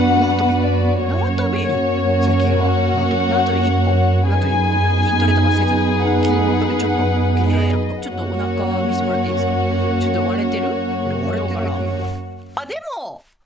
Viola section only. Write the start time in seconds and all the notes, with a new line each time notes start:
Already playing: B3 D4
1.01 A#3 C#4
4.28 B3 D#4
8.08 A#3 C#4